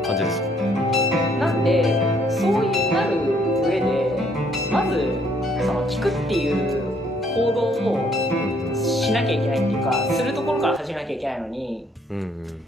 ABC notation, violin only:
X:1
M:5/4
L:1/8
Q:1/4=167
K:Ador
V:1 name="Violin"
g z4 e' z4 | g z4 e' z4 | f z4 e' z4 | f z4 e' z4 |
g z4 e' z4 | g z4 e' z4 |]